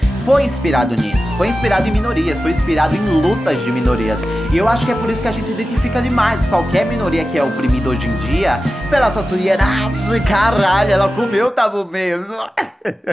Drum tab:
HH |x-x-x-x-x---|x-x-x-x-x-x-|x-x-x-x-x-x-|x-x-x-x-x-x-|
SD |------o----o|------o-----|------o-----|------o-----|
T1 |----------o-|------------|------------|------------|
BD |o------o----|o---o-------|o---o-------|o---o-------|

HH |x-x-x-x-x-x-|x-x-x-x-x-x-|
SD |------o-----|------o-----|
T1 |------------|------------|
BD |o---o-------|o---o-------|